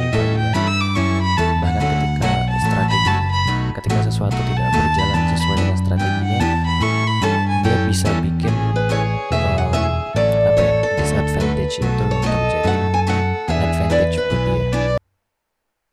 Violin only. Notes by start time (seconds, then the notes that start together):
Already playing: D#5
0.12 E5
0.37 G5
0.53 B5
0.67 E6
0.81 D6
0.95 C#6
1.21 B5
1.37 A5
1.64 F#5
2.23 F#5
2.49 A5
2.90 B5
3.07 A5
3.31 B5
4.30 F#5
4.57 A5
4.99 B5
5.14 A5
5.40 B5
5.98 G5
6.23 F#5
6.40 A5
6.66 B5
6.82 C#6
7.07 B5
7.23 A5
7.48 G#5
7.64 G5
8.43 G4
8.47 G#4
10.14 A4
11.40 B4
11.81 A4
13.47 G#4
13.89 B4
14.72 D5